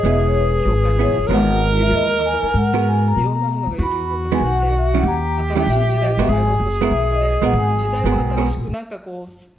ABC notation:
X:1
M:4/4
L:1/8
Q:"Swing" 1/4=192
K:G#m
V:1 name="Vibraphone"
e c B4 c2 | f2 z e d2 g2 | f2 g a4 z | b2 z g f2 e f |
a2 z =g e2 d e | g2 z e2 d2 f | g6 z2 |]
V:2 name="Tenor saxophone"
G8 | A8- | A4- A z3 | F8 |
=G8 | G8- | G6- G z |]
V:3 name="Hollow-body jazz guitar"
[B,EG]3 z3 [B,EG] z | [G,B,FA]4- [G,B,FA] z3 | z [G,B,FA]3 z4 | z3 [E,G,B,D] z3 [D,=G,CE] |
z3 [D,=G,CE] z3 [^G,B,FA] | z3 [G,B,FA] z3 [G,B,FA] | z3 [G,B,FA]2 [G,B,FA] z2 |]
V:4 name="Upright bass" clef=bass
E,,,4 G,,,2- (3G,,, B,,, =G,,, | G,,,4 D,,3 z | G,,4 B,,3 D,, | E,,4 B,,,4 |
D,,4 A,,,3 =G,,, | G,,,2 F,,,2 B,,,3 A,,, | G,,,3 =G,,, B,,,2- (3B,,, A,,, =A,,, |]